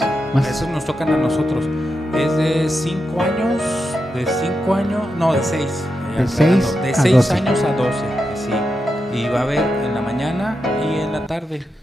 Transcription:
Already playing: C#2 C#3 G#3 E4 G#4 D#5 F#5
0.00 G#3 C#4 E4 C#5 E5 G#5
1.07 D#2 D#3 F#3 A#3 D#4 F#4 A#4 D#5
2.13 F#3 A#3 D#4 A#4 D#5
3.19 F#1 F#2 C#3 F#3 A#3 C#4 F#4 A#4 C#5
3.23 A#4 C#5
3.49 C#5
3.59 D#5
3.94 E5
4.26 F#3 A#3 C#4 A#4 C#5 F#5
5.33 F#1 F#2 F#3 A#3 C#4 F#4 A#4 C#5
6.41 F#3 A#3 C#4 A#4 C#5
6.76 F#5
6.93 E5
7.11 D#5
7.46 C#2 C#3 G#3 C#4 E4 G#4 C#5 E5
7.83 D#5
8.11 F#5
8.18 E5
8.51 G#3 C#4 E4 C#5 F#5
8.87 E5
9.23 D#5
9.56 C#2 C#3 G#3 B3 C#4 E4 G#4 B4 C#5 E5
9.61 E4
10.63 G#3 C#4 E4 B4 F#5

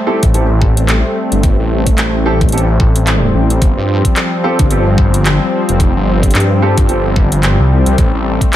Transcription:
Already playing: G3 A3 C4
0.07 C4 E4 G4 A4
0.23 A1, kick, closed hi-hat
0.34 C4 E4 G4 A4, closed hi-hat
0.62 kick
0.77 closed hi-hat
0.88 clap, closed hi-hat
1.31 G1, closed hi-hat
1.43 kick, closed hi-hat
1.59 A1
1.87 kick, closed hi-hat
1.98 A1, clap, closed hi-hat
2.26 C4 E4 G4 A4
2.41 kick, closed hi-hat
2.49 A1, closed hi-hat
2.52 C4 E4 G4 A4, closed hi-hat
2.58 closed hi-hat
2.80 A1, kick
2.96 closed hi-hat
3.07 clap, closed hi-hat
3.34 A1
3.50 closed hi-hat
3.61 G1 F3, kick, closed hi-hat
3.77 G2
4.05 kick, closed hi-hat
4.16 clap, closed hi-hat
4.44 C4 F4 G4 A4
4.59 G1, kick, closed hi-hat
4.71 C4 F4 G4 A4, closed hi-hat
4.98 kick
5.14 closed hi-hat
5.26 clap, closed hi-hat
5.69 F1, closed hi-hat
5.80 kick, closed hi-hat
5.96 G1
6.23 kick, closed hi-hat
6.31 closed hi-hat
6.35 G2, clap, closed hi-hat
6.40 closed hi-hat
6.62 C4 F4 G4 A4
6.78 kick, closed hi-hat
6.89 G1 C4 F4 G4 A4, closed hi-hat
7.16 kick
7.32 G1, closed hi-hat
7.43 clap, closed hi-hat
7.59 C2
7.86 C2, closed hi-hat
7.98 A1 A3, kick, closed hi-hat
8.14 A1
8.41 kick, closed hi-hat

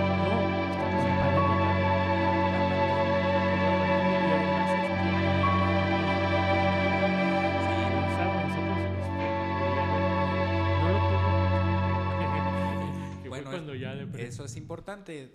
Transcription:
Already playing: F#1 F#2 E4 D5 G5 B5
0.85 F#1 F#2 E4 C#5 A5
1.37 C#6
4.93 F#1 F#2 E4 D5 G5
5.43 C#6
8.98 F#1 F#2 E4 C#5 A5 C#6
10.00 E6

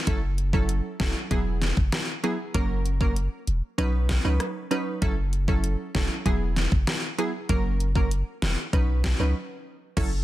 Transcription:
0.07 F#1 F#3 C#4 E4 A4, kick, closed hi-hat
0.38 closed hi-hat
0.53 F#3 C#4 E4 A4, kick
0.69 closed hi-hat
1.00 E1 F#3 C#4 E4 A4, kick, snare, closed hi-hat
1.31 E1 F#3 B3 E4 G#4, kick, closed hi-hat
1.62 snare, closed hi-hat
1.77 F#1, kick
1.92 cross-stick, snare, closed hi-hat
2.24 F#3 B3 E4 G#4, closed hi-hat
2.54 F#1 F#3 A#3 C#4 A#4, kick, closed hi-hat
2.86 closed hi-hat
3.01 F#3 A#3 C#4 A#4, kick
3.16 closed hi-hat
3.47 E1, closed hi-hat
3.78 B1 F#3 C#4 D#4 B4, closed hi-hat
4.09 kick, snare, closed hi-hat
4.24 C#2 F#3 C#4 D#4 B4
4.40 cross-stick, closed hi-hat
4.71 F#3 C#4 D#4 B4, closed hi-hat
5.02 F#1 F#3 C#4 E4 A4, kick, closed hi-hat
5.33 closed hi-hat
5.48 F#3 C#4 E4 A4, kick
5.64 closed hi-hat
5.95 E1 F#3 C#4 E4 A4, kick, snare, closed hi-hat
6.26 E1 F#3 B3 E4 G#4, kick, closed hi-hat
6.56 snare, closed hi-hat
6.72 F#1, kick
6.87 cross-stick, snare, closed hi-hat
7.18 F#3 B3 E4 G#4, closed hi-hat
7.49 F#1 F#3 A#3 C#4 A#4, kick, closed hi-hat
7.80 closed hi-hat
7.95 F#3 A#3 C#4 A#4, kick
8.11 closed hi-hat
8.42 E1, snare, closed hi-hat
8.73 B1 F#3 C#4 D#4 B4, kick, closed hi-hat
9.04 kick, snare, closed hi-hat
9.19 C#2 F#3 C#4 D#4 B4
9.97 F#1 F#3 C#4 E4 A4, kick, closed hi-hat, crash

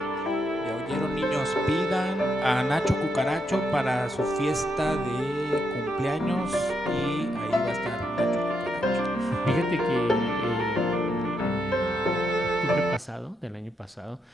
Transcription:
Already playing: C2 G2 G3 D4 E4 G4 A4 A#4 C5
0.25 G3 E4 G4
0.90 C2 A4
1.22 C5
1.55 G3 D4 A4
2.19 C2 A4 D5
2.84 G3 D4 A4
3.17 E5
3.51 C2 A4 D5
4.18 G3 D4 G4 A4
4.84 C2
5.19 A4
5.52 G3 D4 A4
5.87 G4
6.20 C2 A#3
6.37 D4
6.53 F4 D5
6.70 A#4
6.86 F3 D4 F4 A#4
7.04 D4
7.20 A#3
7.36 D4
7.52 C2 F4 E5
7.68 A#4
7.86 F4
8.02 D4
8.17 F3 A#3 D4 A#4 D5
8.35 D4
8.51 F4
8.67 A#4
8.83 C2 F4 C5
8.99 D4
9.15 A#3
9.32 D4
9.46 F3 D4 F4 A#4
9.63 A#4
9.79 F4 A#4
9.96 D4
10.10 C2 A#3 A4
10.28 D4
10.44 F4
10.60 A#4
10.76 F3 A#3 D4 F4
10.93 D4
11.09 A#3
11.25 D4
11.39 C2 A4
11.72 C5
12.05 F3 F4 A4
12.69 F2 D5

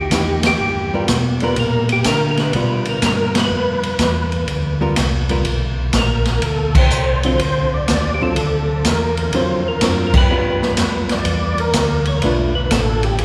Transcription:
0.00 G4
0.11 E2 A#3 D#4 E4, kick, snare, hi-hat pedal, ride
0.43 G4, snare, ride
0.60 G2
0.94 G3 B3 F4 A#4
1.08 B2, kick, snare, hi-hat pedal, ride
1.40 G3 B3 F4 A#4 B4, ride
1.56 A#2 A#4, kick, ride
1.89 G4, ride
2.04 D3 A#4, kick, snare, hi-hat pedal, ride
2.31 A#4
2.37 B4, snare, ride
2.53 B2 G3 B3 F4, kick, ride
2.85 B2 A#4, ride
3.02 G2, kick, snare, hi-hat pedal, ride
3.06 A#4
3.35 B4, snare, ride
3.51 F2
3.83 ride
3.99 E2, kick, snare, hi-hat pedal, ride
4.32 ride
4.48 D2, kick, ride
4.81 G3 B3 F4 A#4
4.96 C2, kick, snare, hi-hat pedal, ride
5.29 G3 B3 F4 A#4, ride
5.45 B1, kick, ride
5.93 A#1, kick, snare, hi-hat pedal, ride
5.98 A#4
6.25 snare, ride
6.42 D2 A4, kick, ride
6.75 C5, kick, crash
6.90 C2, hi-hat pedal
7.23 D3 F#3 C4 F4 C5, ride
7.39 D2, kick, ride
7.73 D2 D5
7.87 D#2, kick, snare, hi-hat pedal, ride
8.14 G4
8.21 D3 F#3 C4 F4 A4
8.36 D2, kick, ride
8.85 E2 A#4, kick, snare, hi-hat pedal, ride
9.17 ride
9.33 F2 D3 F#3 C4 F4 C5, kick, ride
9.68 A#4
9.81 F#2 D3 F#3 C4 F4, kick, snare, hi-hat pedal, ride
10.07 A#4
10.14 B4, kick, crash
10.30 G2 G3 B3 F4
10.62 snare
10.77 F2, kick, snare, hi-hat pedal, ride
11.09 D5, snare, ride
11.25 E2, kick, ride
11.58 A#4, ride
11.73 D2, kick, snare, hi-hat pedal, ride
12.05 C#5, ride
12.18 A#4 B4, ride
12.22 B1 A3 D4 F4, kick
12.55 B4
12.71 A1 A4, kick, snare, hi-hat pedal, ride
13.03 G4, ride
13.18 G#1 G#4, kick, ride

